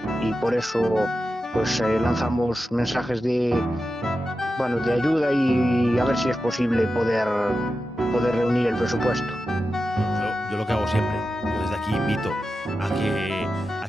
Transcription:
<<
  \new Staff \with { instrumentName = "Bandoneon" } { \time 4/4 \key b \minor \tempo 4 = 121 <e' e''>8 <fis' fis''>16 <g' g''>16 <a' a''>8 <g' g''>16 <fis' fis''>4 <d' d''>8. <e' e''>8~ | <e' e''>8 r2 r8 <d' d''>8 <d' d''>8 | <e' e''>8 <fis' fis''>16 <g' g''>8. <fis' fis''>16 <g' g''>16 <fis' fis''>8 <fis' fis''>4~ <fis' fis''>16 <d' d''>16 | <e' e''>8. <d' d''>16 <cis' cis''>8 <b b'>2 r8 |
<e' e''>4 <fis' fis''>8 <g' g''>8 <a' a''>4 <g' g''>8 <fis' fis''>8~ | <fis' fis''>4. <dis' dis''>4. <dis' dis''>4 | <g' g''>8 <a' a''>16 <b' b''>16 <cis'' cis'''>8 <a' a''>16 <g' g''>4 <e' e''>8. <fis' fis''>8 | }
  \new Staff \with { instrumentName = "Grand piano" } { \clef bass \time 4/4 \key b \minor <b,, b, d a b fis'>8 r4 <fis,, fis, d a b fis'>8 r4 <b,, b, d a b fis'>8 r32 cis,32 d,32 dis,32 | <e, d e g b e'>8 r4 <b,, b, d g b e'>8 r4 <e, d e g b e'>8 r8 | <fis, cis fis ais fis'>8 r4 <cis, cis fis ais fis'>8 r4 <fis, cis fis ais fis'>8 r32 gis,,32 a,,32 ais,,32 | <b,, b, d a b fis'>8 r4 <fis,, fis, d a b fis'>8 r4 <b,, b, d a b fis'>8 r8 |
<b,, b, d a b fis'>8 r4 <fis,, fis, d a b fis'>8 <b,, b, d a b fis'>8 r8 <fis,, fis, d a b fis'>8 r8 | <gis,, gis, dis gis bis fis'>8 r4 <dis,, dis, dis gis bis fis'>8 <gis,, gis, dis gis bis fis'>8 r8 <dis,, dis, dis gis bis fis'>8 r8 | <cis, cis e b cis' g'>8 r4 <g,, g, e b cis' g'>8 <cis, cis e b cis' g'>8 r8 <g,, g, e b cis' g'>8 r8 | }
>>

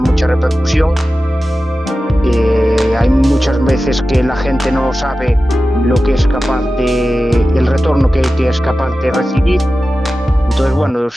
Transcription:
<<
  \new Staff \with { instrumentName = "Analog synth pad" } { \time 4/4 \key g \minor \tempo 4 = 66 << { <c'' d'''>1 | <f'' a''>2 <aes ees'''>2 | <c'' d'''>1 | } \\ { e''2 <d'' bes''>2 | g''1 | e''2 d''2 | } >> }
  \new Staff \with { instrumentName = "Nylon-string guitar" } { \time 4/4 \key g \minor r2. r16 <f' d''>16 <ees' c''>16 <d' bes'>16~ | <d' bes'>16 r2 <bes g'>16 <c' aes'>16 <d' bes'>16 <ees' c''>16 <g' ees''>8. | r1 | }
  \new Staff \with { instrumentName = "Synth keys" } { \time 4/4 \key g \minor << { r1 | r1 | r4. c''16 e''16 g''8 g''16 a''16 g''8 bes''8 | } \\ { <f c' d' e' a'>2 <g c' d' ees' bes'>2 | <g bes d' f' a'>2 <c' ees' f' g' aes'>2 | <f c' d' e' a'>2 <g c' d' ees' bes'>2 | } >> }
  \new Staff \with { instrumentName = "808-style bass" } { \clef bass \time 4/4 \key g \minor d,8. d,4~ d,16 r16 c,4 c,8. | g,,8 g,,4~ g,,16 c,8. f,,4. | d,8. d,4~ d,16 r16 c,4 c,8 g,16 | }
  \new DrumStaff \with { instrumentName = "Drums" } \drummode { \time 4/4 <hh bd>8 hh16 bd16 <hc hh>8 hho8 hh16 bd16 hh8 <hc hh>16 bd16 hho8 | <hh bd>8 <hh bd>8 <hc hh>8. bd16 hh8 <hh bd>16 bd16 <hc hh>8 hho8 | <hh bd>8 hh16 bd16 <hc hh>4 hh16 bd16 hh8 <hc hh>16 bd16 hho8 | }
>>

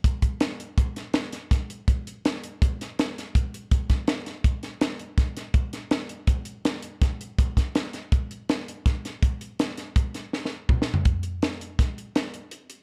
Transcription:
\new DrumStaff \with { instrumentName = "Drums" } \drummode { \time 5/4 \tempo 4 = 164 <hh bd>8 <hh bd>8 <hh sn>8 hh8 <hh bd>8 <hh sn>8 <hh sn>8 <hh sn>8 <hh bd sn>8 hh8 | <hh bd>8 hh8 <hh sn>8 hh8 <hh bd>8 <hh sn>8 <hh sn>8 <hh sn>8 <hh bd>8 hh8 | <hh bd>8 <hh bd sn>8 <hh sn>8 <hh sn>8 <hh bd>8 <hh sn>8 <hh sn>8 hh8 <hh bd sn>8 <hh sn>8 | <hh bd>8 <hh sn>8 <hh sn>8 hh8 <hh bd>8 hh8 <hh sn>8 hh8 <hh bd sn>8 hh8 |
<hh bd>8 <hh bd sn>8 <hh sn>8 <hh sn>8 <hh bd>8 hh8 <hh sn>8 hh8 <hh bd sn>8 <hh sn>8 | <hh bd>8 hh8 <hh sn>8 <hh sn>8 <hh bd>8 <hh sn>8 \tuplet 3/2 { sn8 sn8 r8 <bd toml>8 sn8 tomfh8 } | <hh bd>8 hh8 <hh sn>8 hh8 <hh bd sn>8 hh8 <hh sn>8 hh8 hh8 hh8 | }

